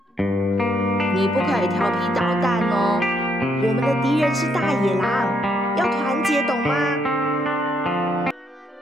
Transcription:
0.19 2.21 G2 soft
0.60 1.80 A#3 soft
1.00 3.02 D4 soft
1.40 2.20 F3 soft
1.81 2.60 A#3 soft
2.21 3.42 F3 soft
2.61 3.42 A#3 soft
3.02 3.42 G4 soft
3.42 5.44 C3 soft
3.82 5.02 A#3 soft
4.23 6.24 D#4 soft
4.63 5.43 G3 soft
5.03 5.83 A#3 soft
5.44 6.65 G3 soft
5.84 6.65 A#3 soft
6.25 6.65 G4 soft
6.65 8.31 D3 soft
7.05 8.25 C4 soft
7.46 8.31 D4 soft
7.86 8.31 F3 soft
8.26 8.31 C4 soft

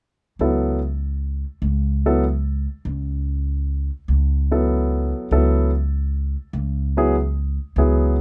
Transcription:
0.39 1.43 C#2 medium
0.39 0.78 F#3 soft
0.39 0.78 B3 soft
0.39 0.78 E4 soft
0.39 0.78 A4 medium
1.62 2.66 C#2 medium
2.06 2.23 F#3 soft
2.06 2.23 B3 soft
2.06 2.23 E4 soft
2.06 2.23 A4 medium
2.85 3.89 C#2 medium
4.08 5.12 C#2 medium
4.51 5.28 F#3 medium
4.51 5.28 B3 soft
4.51 5.28 E4 soft
4.51 5.28 A4 medium
5.31 6.34 C#2 medium
5.31 5.70 F#3 soft
5.31 5.70 B3 soft
5.31 5.70 E4 soft
5.31 5.70 A4 medium
6.53 7.57 C#2 medium
6.97 7.14 F#3 medium
6.97 7.14 B3 medium
6.97 7.14 E4 medium
6.97 7.14 G#4 medium
7.76 8.21 C#2 medium
7.76 8.15 F#3 medium
7.76 8.15 B3 medium
7.76 8.15 E4 soft
7.76 8.15 G#4 medium

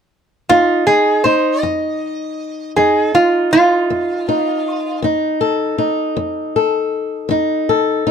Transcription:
0.49 1.17 F2 medium
0.49 0.87 D#4 medium
0.49 0.85 F4 medium
0.87 1.25 D#4 medium
0.87 1.23 G#4 medium
1.24 2.77 D#4 medium
1.24 1.61 C5 medium
1.61 2.30 F2 medium
1.61 2.71 D#5 medium
2.76 3.44 F2 medium
2.76 3.14 D#4 soft
2.76 3.13 G#4 medium
3.14 3.54 D#4 soft
3.14 3.51 F4 medium
3.53 4.28 D#4 soft
3.53 4.99 F4 medium
3.90 4.58 F2 medium
4.29 5.04 D#4 soft
5.02 5.71 F2 medium
5.02 5.78 D#4 medium
5.41 6.56 A4 medium
5.78 7.30 D#4 soft
6.17 6.85 F2 medium
6.56 7.68 A4 soft
7.29 7.98 F2 medium
7.29 8.05 D#4 medium
7.69 8.11 A4 medium
8.07 8.11 D#4 soft

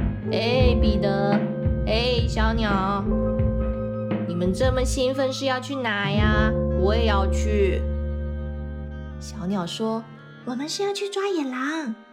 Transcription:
0.00 0.17 A2 medium
0.00 0.20 A3 medium
0.00 0.22 G4 medium
0.00 0.28 C5 medium
0.21 0.58 A2 soft
0.21 0.57 A3 soft
0.21 closed hi-hat medium
0.25 0.60 G4 soft
0.25 0.61 A4 medium
0.53 2.97 D3 medium
0.58 0.90 D2 medium
0.58 2.99 A3 medium
0.58 kick loud
0.58 closed hi-hat medium
0.62 3.01 F4 medium
0.67 3.04 C5 medium
0.82 snare soft
0.95 closed hi-hat medium
1.15 closed hi-hat soft
1.32 snare loud
1.32 closed hi-hat medium
1.63 2.50 C2 medium
1.63 kick medium
1.63 closed hi-hat medium
1.99 closed hi-hat medium
2.18 kick medium
2.36 closed hi-hat medium
2.54 2.84 B1 medium
2.54 closed hi-hat soft
2.68 snare medium
2.68 closed hi-hat medium
2.97 5.76 A2 medium
3.02 5.78 A3 medium
3.02 closed hi-hat medium
3.06 3.64 A1 medium
3.06 5.80 G4 medium
3.11 5.83 C5 medium
3.39 kick loud
3.39 closed hi-hat medium
3.61 snare soft
3.73 closed hi-hat medium
3.94 closed hi-hat soft
4.11 snare loud
4.11 closed hi-hat medium
4.41 4.78 A1 medium
4.41 closed hi-hat medium
4.63 kick medium
6.04 9.25 D3 medium
6.14 9.35 A3 medium
6.18 9.40 D2 medium
6.18 kick medium
6.23 9.44 F4 medium
6.32 9.53 C5 medium

